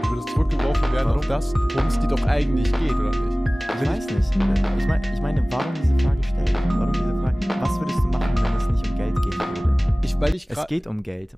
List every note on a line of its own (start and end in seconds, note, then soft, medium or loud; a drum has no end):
0.00 2.53 C4 medium
0.00 10.32 C4 medium
0.00 1.20 D#4 medium
0.00 10.32 F4 medium
0.00 1.22 G4 medium
0.00 10.32 D#5 medium
0.00 2.26 F5 medium
0.00 0.28 C6 medium
0.00 kick medium
0.00 closed hi-hat soft
0.27 closed hi-hat medium
0.36 0.73 F1 medium
0.36 kick loud
0.51 closed hi-hat soft
0.60 clap medium
0.75 1.57 F1 medium
0.75 0.99 D#6 medium
0.75 closed hi-hat medium
0.84 clap loud
0.99 closed hi-hat soft
1.08 kick loud
1.22 closed hi-hat soft
1.55 1.69 C2 medium
1.55 2.03 D#6 medium
1.55 kick loud
1.70 closed hi-hat soft
1.79 2.25 F1 medium
1.79 clap loud
1.87 3.63 A#3 soft
1.93 closed hi-hat soft
2.17 closed hi-hat soft
2.27 2.63 F1 medium
2.27 9.88 F5 medium
2.27 kick loud
2.41 closed hi-hat soft
2.53 4.31 C4 medium
2.65 3.58 F1 medium
2.65 closed hi-hat medium
2.74 clap loud
2.89 3.14 D#6 medium
2.89 closed hi-hat soft
3.13 closed hi-hat soft
3.46 3.71 G#6 medium
3.46 kick medium
3.61 closed hi-hat soft
3.70 clap loud
3.84 kick medium
3.84 closed hi-hat soft
4.08 closed hi-hat soft
4.17 4.54 F1 medium
4.17 kick loud
4.32 6.11 G3 medium
4.32 closed hi-hat soft
4.41 clap soft
4.56 5.49 F1 medium
4.56 closed hi-hat medium
4.65 clap loud
4.79 4.85 A#6 medium
4.79 closed hi-hat soft
4.89 4.98 A#6 medium
4.89 kick loud
5.04 closed hi-hat soft
5.36 kick medium
5.51 closed hi-hat soft
5.60 clap medium
5.75 closed hi-hat soft
5.84 6.06 C2 medium
5.99 closed hi-hat soft
6.08 6.44 F1 loud
6.08 kick loud
6.23 closed hi-hat soft
6.46 7.40 F1 medium
6.46 closed hi-hat medium
6.55 clap loud
6.64 7.68 F3 medium
6.69 8.42 G#3 medium
6.69 6.95 D#6 medium
6.69 closed hi-hat soft
6.74 8.45 A#3 medium
6.94 closed hi-hat soft
7.27 kick medium
7.41 9.15 G3 medium
7.41 closed hi-hat soft
7.50 clap loud
7.65 9.46 F3 medium
7.65 7.90 C6 medium
7.65 kick medium
7.65 closed hi-hat soft
7.89 closed hi-hat soft
7.98 8.35 F1 loud
7.98 kick loud
8.13 closed hi-hat soft
8.22 clap medium
8.36 9.30 F1 medium
8.36 8.61 D#6 medium
8.36 closed hi-hat medium
8.45 clap loud
8.60 closed hi-hat soft
8.69 kick medium
8.84 closed hi-hat soft
9.16 9.64 D#6 medium
9.16 kick medium
9.32 closed hi-hat medium
9.41 clap medium
9.56 closed hi-hat soft
9.65 9.78 C2 loud
9.79 9.88 F1 medium
9.79 closed hi-hat medium
9.88 10.25 F1 loud
9.88 10.32 G#5 medium
9.88 kick loud
10.03 closed hi-hat soft
10.27 10.32 F1 medium
10.27 closed hi-hat medium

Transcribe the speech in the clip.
Du würdest zurückgeworfen werden Warum? auf das, worum es dir doch eigentlich geht, oder nicht? Ich wenn weiß ich, nicht. Ich meine, ich meine, warum diese Frage stellen? Warum diese Frage? Was würdest du machen, wenn es nicht um Geld gehen würde? Ich, weil ich Es geht um Geld.